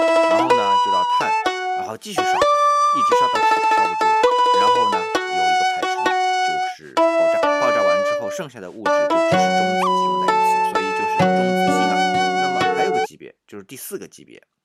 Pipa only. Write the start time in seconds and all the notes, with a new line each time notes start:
0.02 E4
0.08 E4
0.16 E4
0.23 E4
0.31 E4
0.39 E4
0.50 B4
1.21 A4
1.46 F#4
2.18 F#4
2.42 D5
3.12 B4
3.35 A4
3.43 A4
3.51 A4
3.56 A4
3.63 A4
3.71 A4
3.77 A4
3.85 A4
4.01 A4
4.23 B4
4.31 B4
4.38 B4
4.46 B4
4.54 B4
4.61 B4
4.67 B4
4.75 B4
4.92 A4
5.15 F#4
5.82 F#4
6.06 F#4
6.97 E4
7.43 D4
8.86 D4
9.10 E4
9.34 F#4
10.28 A4
10.75 A4
11.22 F#4
12.61 F#4